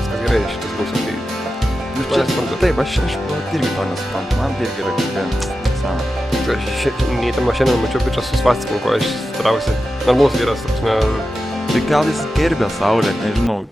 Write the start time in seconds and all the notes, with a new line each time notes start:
Already playing: G2 C3 D3 G3 C4 G4 C5 G5
0.09 C4 D4 G4 D5
0.26 F2 C3 F3 A3 C4 F4 G4 A4, kick, ride, tambourine
0.45 F5
0.60 F3 A3 C4 G4 A4, ride
0.77 A3 C4 G4 G5
0.93 F3 A3 C4 G4 A4, snare, ride, tambourine
1.27 F3 A3 C4 G4 A4, ride, tambourine
1.44 A3 C4 G4 F5
1.62 F2 A4, kick, ride, tambourine
1.79 A3 C4 G4 G5
1.95 F3 A3 C4 G4 A4, ride, tambourine
2.12 A3 C4 G4 A5, snare
2.28 F3 A3 C4 G4 A4, snare, ride, tambourine
2.45 F5, snare
2.62 F2 A4, kick, ride, tambourine
2.79 A3 C4 G4 G5
2.96 G2 D3 F3 G3 B3 G4 B4, kick, ride, tambourine
3.14 F5
3.29 F3 G3 B3 G4 B4, ride, tambourine
3.46 F3 G3 B3 G4 G5
3.62 G2 D3 F3 G3 B3 G4 B4, snare, ride, tambourine
3.97 F3 G3 B3 G4 B4, ride, tambourine
4.15 F3 G3 B3 G4 F5
4.31 G2 B4, kick, ride, tambourine
4.48 F3 G3 B3 G4 G5
4.65 F3 G3 B3 G4 B4, ride, tambourine
4.82 F3 G3 B3 G4 B5
4.98 G2 D3 F3 G3 B3 G4 B4, snare, ride, tambourine
5.16 F5
5.31 E2 B4, kick, ride, tambourine
5.49 D2 F3 G3 B3 G4 G5
5.64 C2 C3 G3 C4 D4 G4 C5, kick, ride, tambourine
5.83 D5
5.99 G3 C4 D4 G4 C5, ride
6.15 C4 D4 G4 G5
6.32 C3 G3 C4 D4 G4 C5, snare, ride, tambourine
6.65 G3 C4 D4 G4 C5, ride
6.82 C4 D4 G4 D5
6.99 C2 C5, kick, ride, tambourine
7.15 C4 D4 G4 G5
7.32 G3 C4 D4 G4 C5, ride, tambourine
7.49 C4 D4 G4 C6
7.66 C3 G3 C4 D4 G4 C5, snare, ride, tambourine
7.83 D5, snare
8.00 C2 C5, kick, ride, tambourine
8.16 C4 D4 G4 G5, snare
8.33 C3 G3 C4 D4 G4 C5, kick, ride, tambourine
8.50 D5
8.65 G3 C4 D4 G4 C5, ride
8.82 C4 D4 G4 G5
8.98 C3 G3 C4 D4 G4 C5, snare, ride, tambourine
9.33 G3 C4 D4 G4 C5, ride, tambourine
9.50 C4 D4 G4 D5
9.67 C2 C5, kick, ride, tambourine
9.83 C4 D4 G4 G5
9.99 G3 C4 D4 G4 C5, ride, tambourine
10.17 C4 D4 G4 C6, snare
10.33 C3 G3 C4 D4 G4 C5, snare, ride, tambourine
10.52 D5
10.68 G2 C5, kick, ride, tambourine
10.85 C4 D4 G4 G5
11.00 F2 C3 F3 G3 A3 C4 F4 G4 A4, kick, ride, tambourine
11.19 F5
11.33 F3 A3 C4 G4 A4, ride
11.50 A3 C4 G4 G5
11.68 F3 A3 C4 G4 A4, snare, ride, tambourine
12.01 F3 A3 C4 G4 A4, ride, tambourine
12.17 A3 C4 G4 F5
12.35 F2 A4, kick, ride, tambourine
12.51 A3 C4 G4 G5
12.67 F3 A3 C4 G4 A4, ride, tambourine
12.84 A3 C4 G4 A5
13.01 F3 A3 C4 G4 A4, snare, ride, tambourine
13.19 F5, snare
13.35 F2 A4, kick, ride, tambourine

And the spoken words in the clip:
viskas gerai, aš šitas būsiu. Tai Nu, čia, taip, aš, aš nu, irgi to nesuprantu, man tai irgi yra kažkokia nesąmonė. Neįtama šiandien mačiau bičią su svastikom, ko aš strausi. Normalus vyras, ta prasme. Tai gal jis gerbė Saulę, nežinau.